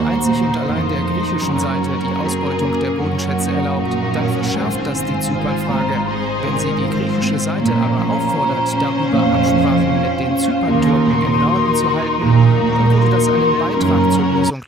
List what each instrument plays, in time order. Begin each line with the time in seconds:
Already playing: cello section D#2, double bass section D#2, felt piano D#2 A#2 D#4 F#4 A#4, viola section A#3, violin section F#4 C5, flute section A#5
0.23 felt piano A#2, viola section D#4
0.63 double bass section F1, cello section F2, felt piano D#4 A#4, violin section F4, flute section C6
1.02 felt piano D#4, violin section D#4
1.41 double bass section F#1, felt piano F#2, cello section F#2, viola section C#4, violin section F#4 A#4, flute section A#5
1.82 felt piano C#3, violin section F#4
2.21 viola section C4, felt piano F#4 A#4, violin section G#4
2.60 viola section A#3, felt piano C#4
2.99 felt piano F#2, viola section C#4, violin section F#4 A#4, flute section F#5
3.38 felt piano C#3, viola section D#4
3.77 double bass section A#1, cello section A#2, viola section D#4, violin section F#4 A#4, felt piano F#4 A#4
4.17 viola section C#4, felt piano C#4, flute section F#5
4.55 double bass section G#1, cello section G#2, felt piano G#2, viola section C4, violin section F4 C5, flute section G#5
4.94 felt piano D#3, violin section F4
5.30 violin section D#4 C5, felt piano F4 C5, viola section F4
5.67 felt piano C4, violin section D#4, flute section A#5
6.06 felt piano G#2, viola section D#4, violin section G#4 C5, flute section C6
6.45 felt piano D#3, violin section A#4
6.82 viola section C4, violin section F4 C5, felt piano F4 C5
7.22 felt piano C4
7.58 double bass section A#1, cello section A#2, felt piano A#2, violin section A#3 C5, viola section C#4, flute section A#5
7.78 violin section C4
7.97 felt piano F3, violin section C#4
8.16 violin section F4
8.35 violin section C#4, felt piano F4 C5
8.54 violin section C4
8.73 violin section A#3, felt piano C#4
8.91 violin section C4
9.10 double bass section F1, cello section F2, felt piano A#2, violin section C#4, flute section F5
9.28 violin section F4
9.48 felt piano F3, violin section C#4
9.66 violin section C4
9.87 violin section A#3, felt piano F4 C5
10.07 violin section C4
10.27 violin section C#4, felt piano C#4, flute section F5
10.49 violin section F4
10.67 felt piano D#2, double bass section D#2, cello section D#2, violin section A#3 A#4, viola section D#4, flute section C6
10.88 violin section D#4
11.06 felt piano A#2, violin section F#4
11.26 violin section D#4
11.45 violin section A#3, felt piano F#4 A#4
11.63 violin section D#4
11.83 felt piano D#4, violin section F#4
12.00 violin section D#4
12.20 double bass section A#1, felt piano D#2, cello section A#2, violin section A#3, flute section A#5
12.39 violin section D#4
12.57 felt piano A#2, violin section F#4
12.77 violin section D#4
12.96 violin section A#3, felt piano F#4 A#4, flute section C6
13.16 violin section D#4
13.36 felt piano D#4, violin section F#4
13.55 violin section D#4
13.75 double bass section F#1, cello section F#2, felt piano F#2, violin section A#3, viola section C#4, flute section A#5
13.95 violin section C#4
14.15 felt piano C#3, violin section F#4
14.35 violin section C#4